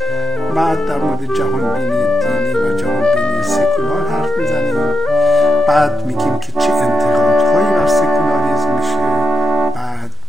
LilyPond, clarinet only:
\new Staff \with { instrumentName = "Clarinet" } { \time 2/4 \tempo 4 = 94 c''8 a'16 g'16 a'8. r16 | g'8 bes'16 c''16 d''8 c''8 | bes'8 c''16 d''16 ees''8 d''8 | g'8 a'16 bes'16 c''8 bes'8 |
d''4. r8 | d''2~ | d''2 | }